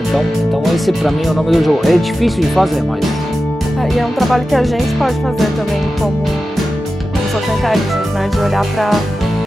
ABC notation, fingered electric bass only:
X:1
M:4/4
L:1/8
Q:1/4=102
K:Glyd
V:1 name="Fingered electric bass" clef=bass
A,,, A,,, A,,, A,,, A,,,2 A,,, C,, | D,, D,, D,, D,, D,,2 D,, D,, | D,, D,, D,, D,, D,,2 D,, F,,, | G,,, G,,, G,,, G,,, G,,,2 G,,, A,,, |]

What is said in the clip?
Então, então esse para mim é o nome do jogo. É difícil de fazer, mas é, e é um trabalho que a gente pode fazer também como como social intelligence, né, de olhar para